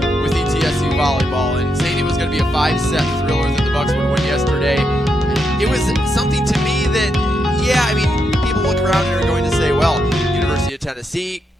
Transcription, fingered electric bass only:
0.02 0.28 F#1 medium
0.32 0.58 A#1 medium
0.61 0.87 F#1 medium
0.91 1.17 F1 medium
1.21 1.47 F#1 medium
1.51 1.77 F#1 medium
1.80 2.06 F#1 medium
2.09 2.36 F#1 medium
2.39 2.65 F#1 medium
2.68 2.95 A#1 medium
2.98 3.25 F#1 medium
3.28 3.54 B1 medium
3.58 3.84 C#2 medium
3.87 4.14 C#2 medium
4.17 4.44 C#2 medium
4.47 4.73 C#2 medium
4.77 5.03 C#2 loud
5.07 5.33 D#2 medium
5.37 5.63 C#2 medium
5.66 5.92 B1 medium
5.96 6.22 C#2 medium
6.25 6.51 C#2 medium
6.55 6.81 C#2 medium
6.85 7.11 C#2 medium
7.14 7.44 C#2 medium
7.44 7.70 D#2 medium
7.74 8.00 C#2 medium
8.04 8.30 F1 medium
8.34 8.60 F#1 medium
8.63 8.89 F#1 medium
8.93 9.19 F#1 medium
9.22 9.49 F#1 medium
9.52 9.78 F#1 medium
9.82 10.08 A#1 medium
10.11 10.38 F#1 medium
10.41 10.67 F1 medium

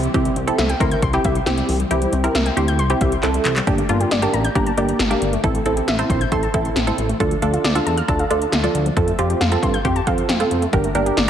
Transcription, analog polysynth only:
0.14 0.37 C4 medium
0.14 0.37 E4 medium
0.14 0.37 G4 loud
0.47 0.70 C4 medium
0.47 0.70 E4 medium
0.47 0.70 A4 loud
0.80 1.03 C4 medium
0.80 1.03 E4 medium
0.80 1.03 A#4 medium
1.14 1.36 C4 medium
1.14 1.36 E4 medium
1.14 1.36 G4 loud
1.47 1.77 C4 medium
1.47 1.77 E4 medium
1.47 1.77 G4 medium
1.91 2.14 C4 medium
1.91 2.14 E4 medium
1.91 2.14 G4 medium
2.24 2.47 C4 medium
2.24 2.47 E4 medium
2.24 2.47 A#4 medium
2.57 2.80 C4 medium
2.57 2.80 E4 medium
2.57 2.80 G4 medium
2.90 3.13 C4 medium
2.90 3.13 E4 medium
2.90 3.13 G4 loud
3.23 3.53 C4 medium
3.23 3.53 E4 medium
3.23 3.53 A4 medium
3.67 3.82 A#3 medium
3.67 3.82 D4 medium
3.67 3.82 G4 medium
3.89 4.12 A#3 medium
3.89 4.12 D4 medium
3.89 4.12 F4 loud
4.22 4.45 A#3 medium
4.22 4.45 D4 medium
4.22 4.45 G4 medium
4.55 4.71 A#3 medium
4.55 4.71 D4 medium
4.55 4.71 G4 medium
4.77 5.00 A#3 medium
4.77 5.00 D4 medium
4.77 5.00 G4 medium
5.10 5.33 A#3 medium
5.10 5.33 D4 medium
5.10 5.33 G4 loud
5.44 5.59 C4 medium
5.44 5.59 E4 medium
5.44 5.59 A4 loud
5.66 5.89 C4 medium
5.66 5.89 E4 medium
5.66 5.89 A4 loud
5.99 6.22 C4 medium
5.99 6.22 E4 medium
5.99 6.22 C5 loud
6.32 6.47 C4 medium
6.32 6.47 E4 medium
6.32 6.47 A4 loud
6.54 6.77 C4 medium
6.54 6.77 E4 medium
6.54 6.77 A4 medium
6.87 7.10 C4 medium
6.87 7.10 E4 medium
6.87 7.10 A4 loud
7.20 7.35 D4 medium
7.20 7.35 F4 medium
7.20 7.35 A4 medium
7.42 7.65 D4 medium
7.42 7.65 F4 medium
7.42 7.65 A4 loud
7.75 7.98 D4 medium
7.75 7.98 F4 medium
7.75 7.98 A4 medium
8.08 8.24 D4 medium
8.08 8.24 F4 medium
8.08 8.24 A4 loud
8.30 8.53 D4 medium
8.30 8.53 F4 medium
8.30 8.53 A4 loud
8.63 8.86 D4 medium
8.63 8.86 F4 medium
8.63 8.86 A4 medium
8.97 9.12 C4 medium
8.97 9.12 F4 medium
8.97 9.12 A4 medium
9.19 9.42 C4 medium
9.19 9.42 F4 medium
9.19 9.42 G4 loud
9.52 9.75 C4 medium
9.52 9.75 F4 medium
9.52 9.75 A4 medium
9.85 10.00 C4 medium
9.85 10.00 F4 medium
9.85 10.00 G4 loud
10.07 10.30 C4 medium
10.07 10.30 F4 medium
10.07 10.30 A4 medium
10.40 10.63 C4 medium
10.40 10.63 F4 medium
10.40 10.63 A4 medium
10.73 10.88 D4 medium
10.73 10.88 G4 medium
10.73 10.88 A#4 medium
10.95 11.18 D4 medium
10.95 11.18 G4 medium
10.95 11.18 A#4 loud

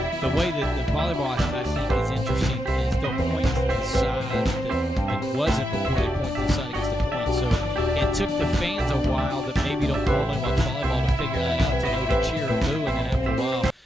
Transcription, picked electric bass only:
0.26 0.35 E2 loud
0.64 0.83 B1 loud
0.88 1.08 D2 medium
1.39 1.49 E2 loud
1.65 1.75 D2 medium
1.78 1.88 G#1 medium
1.91 2.20 A1 loud
2.29 2.48 C2 medium
2.68 2.97 C2 medium
3.19 3.38 E2 loud
3.44 3.72 C2 medium
3.71 3.89 G#1 medium
3.95 4.14 A1 loud
4.34 4.43 A2 loud
4.73 4.92 E2 medium
4.97 5.16 G2 medium
5.48 5.57 A2 medium
5.73 5.83 G2 medium
5.86 5.96 D#1 medium
5.99 6.28 E1 loud
6.37 6.57 G1 medium
6.76 7.05 G1 medium
7.26 7.46 B1 medium
7.52 7.71 G1 medium
7.78 7.97 D#1 medium
8.03 8.22 E1 loud
8.42 8.51 E2 loud
8.80 8.99 B1 loud
9.05 9.24 D2 medium
9.56 9.66 E2 medium
9.82 9.91 D2 medium
9.95 10.04 G#1 loud
10.07 10.36 A1 loud
10.46 10.65 C2 medium
10.84 11.13 C2 loud
11.36 11.55 E2 loud
11.60 11.79 C2 medium
11.87 12.06 G#1 medium
12.11 12.30 A1 loud
12.50 12.59 A2 medium
12.88 13.07 A1 medium
13.13 13.32 B1 medium
13.64 13.70 C2 medium

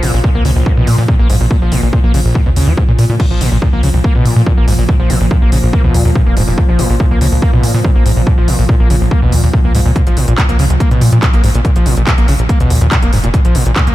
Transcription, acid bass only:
0.03 0.12 A#2 medium
0.14 0.19 A#2 medium
0.24 0.30 A#2 loud
0.35 0.43 A#3 medium
0.45 0.51 C#3 medium
0.56 0.68 A#1 medium
0.66 0.72 A#2 medium
0.77 0.89 B2 loud
0.87 0.96 A#2 medium
0.98 1.04 A#2 medium
1.08 1.15 A#2 loud
1.19 1.28 A#3 medium
1.30 1.36 G#2 loud
1.41 1.46 A#2 medium
1.51 1.57 A#2 medium
1.62 1.73 F3 medium
1.72 1.81 A#2 medium
1.83 1.88 A#2 medium
1.93 1.99 A#2 loud
2.04 2.12 A#3 medium
2.14 2.20 C#3 medium
2.25 2.37 A#1 medium
2.35 2.41 A#2 medium
2.46 2.50 B2 loud
2.56 2.69 C#3 medium
2.67 2.73 F3 medium
2.78 2.84 G#2 medium
2.89 2.92 A#2 medium
2.99 3.05 A#2 loud
3.10 3.15 A#2 medium
3.20 3.26 A#2 medium
3.31 3.42 F3 medium
3.41 3.50 A#2 medium
3.52 3.57 A#2 medium
3.62 3.68 A#2 loud
3.73 3.81 A#3 medium
3.83 3.89 C#3 medium
3.94 4.00 A#1 medium
4.04 4.13 A#3 loud
4.15 4.27 B2 loud
4.25 4.34 A#2 medium
4.36 4.42 A#2 medium
4.46 4.52 A#2 loud
4.57 4.66 A#3 medium
4.68 4.74 G#2 loud
4.78 4.84 A#2 medium
4.89 4.95 A#2 medium
5.00 5.11 F3 medium
5.10 5.19 A#2 medium
5.21 5.26 A#2 medium
5.31 5.37 A#2 loud
5.42 5.50 A#3 medium
5.52 5.58 C#3 medium
5.63 5.69 A#1 medium
5.73 5.82 A#3 loud
5.84 5.96 B2 loud
5.94 6.03 A#2 medium
6.05 6.11 A#2 medium
6.15 6.22 A#2 loud
6.26 6.35 A#3 medium
6.37 6.43 G#2 loud
6.48 6.53 A#2 medium
6.58 6.64 A#2 medium
6.69 6.80 F3 medium
6.79 6.88 A#2 medium
6.90 6.95 A#2 medium
7.00 7.06 A#2 loud
7.11 7.19 A#3 medium
7.21 7.27 C#3 medium
7.32 7.38 A#1 medium
7.42 7.51 A#3 loud
7.53 7.65 B2 loud
7.63 7.72 A#2 medium
7.74 7.80 A#2 medium
7.84 7.91 A#2 loud
7.95 8.04 A#3 medium
8.06 8.12 G#2 loud
8.17 8.22 A#2 medium
8.27 8.33 A#2 medium
8.38 8.49 F3 medium
8.48 8.57 A#2 medium
8.59 8.64 A#2 medium
8.69 8.75 A#2 loud
8.80 8.88 A#3 medium
8.90 8.96 C#3 medium
9.01 9.07 A#1 medium
9.11 9.20 A#3 loud
9.22 9.34 B2 loud
9.33 9.42 A#2 medium
9.43 9.49 A#2 medium
9.54 9.60 A#2 loud
9.65 9.73 A#3 medium
9.75 9.81 G#2 loud
9.86 9.91 A#2 medium
9.96 10.02 A#2 medium
10.07 10.18 F3 medium
10.17 10.26 A#2 medium
10.28 10.34 A#2 medium
10.38 10.44 A#2 loud
10.49 10.57 A#3 medium
10.59 10.65 C#3 medium
10.70 10.76 A#1 medium
10.80 10.89 A#3 loud
10.91 11.03 B2 loud
11.02 11.11 A#2 medium
11.13 11.18 A#2 medium
11.23 11.29 A#2 loud
11.34 11.42 A#3 medium
11.44 11.50 G#2 loud
11.55 11.60 A#2 medium
11.65 11.71 A#2 medium
11.76 11.88 F3 medium
11.86 11.95 A#2 medium
11.97 12.03 A#2 medium
12.07 12.13 A#2 loud
12.18 12.26 A#3 medium
12.28 12.34 C#3 medium
12.39 12.45 A#1 medium
12.49 12.58 A#3 loud
12.60 12.72 B2 loud
12.70 12.80 A#2 medium
12.81 12.87 A#2 medium
12.92 12.98 A#2 loud
13.03 13.11 A#3 medium
13.13 13.19 G#2 loud
13.24 13.29 A#2 medium
13.34 13.40 A#2 medium
13.45 13.57 F3 medium
13.55 13.64 A#2 medium
13.66 13.72 A#2 medium
13.76 13.82 A#2 loud
13.87 13.95 A#3 medium

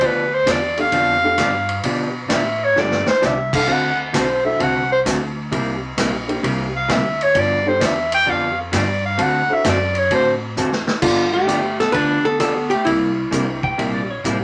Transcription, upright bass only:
0.01 0.46 D2 medium
0.47 0.91 E2 medium
0.92 1.37 F2 medium
1.38 1.83 G2 medium
1.84 2.29 B2 medium
2.29 2.74 A2 medium
2.77 3.06 G2 medium
3.08 muted upright bass stroke soft
3.22 3.67 C2 loud
3.68 4.13 D2 medium
4.14 4.58 B1 medium
4.60 5.04 C2 medium
5.06 5.50 D2 medium
5.52 5.96 C2 medium
5.97 6.42 A#1 medium
6.43 6.88 C2 medium
6.89 7.34 D2 medium
7.35 7.80 G2 medium
7.81 8.26 E2 medium
8.27 8.71 F2 medium
8.72 9.17 G2 loud
9.18 9.47 D2 medium
9.50 muted upright bass stroke soft
9.65 10.09 F#2 loud
10.11 10.55 A2 medium
10.56 10.85 E2 medium
10.88 muted upright bass stroke soft
11.02 11.76 G1 medium
11.94 12.68 D2 medium
12.86 13.23 C2 medium
13.32 13.71 C2 medium
13.79 14.18 A#1 medium
14.24 14.44 A1 medium

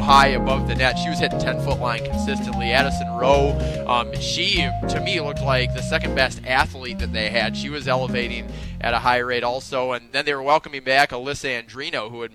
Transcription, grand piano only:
0.09 0.33 F#3 medium
0.09 0.33 B3 medium
0.09 0.33 E4 medium
0.09 0.33 A4 medium
0.09 0.33 C#5 medium
0.35 0.70 F3 medium
0.35 0.71 A#3 medium
0.35 0.70 D#4 medium
0.35 0.71 G#4 medium
0.35 0.71 C5 medium
1.32 1.93 F3 medium
1.32 1.93 A#3 medium
1.32 1.93 D#4 medium
1.32 1.93 G#4 medium
1.32 1.94 C#5 medium
3.20 3.72 D#3 medium
3.20 3.72 G#3 medium
3.20 3.72 C#4 medium
3.20 3.72 G4 medium
3.20 3.72 A#4 medium
4.82 4.95 G3 medium
4.82 4.95 C4 medium
4.82 4.95 F4 medium
4.82 4.96 A#4 medium
4.82 4.96 C#5 medium
6.05 6.18 F3 medium
6.05 6.18 A#3 medium
6.05 6.18 D#4 medium
6.05 6.18 G#4 medium
6.05 6.18 C5 medium
8.08 8.60 G#3 medium
8.08 8.60 C#4 medium
8.08 8.60 G4 medium
8.08 8.61 C5 medium
8.08 8.61 D#5 medium
9.73 9.84 F3 medium
9.73 9.85 A#3 medium
9.73 9.85 D#4 medium
9.73 9.85 G#4 medium
9.73 9.85 C5 medium
10.94 11.06 D#3 medium
10.94 11.06 G#3 medium
10.94 11.06 C#4 medium
10.94 11.06 G4 medium
10.94 11.07 A#4 medium

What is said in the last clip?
high above the net. She was hitting 10 foot line consistently. Addison Rowe, um, she, to me, looked like the second best athlete that they had. She was elevating at a high rate also, and then they were welcoming back Alyssa Andrino, who had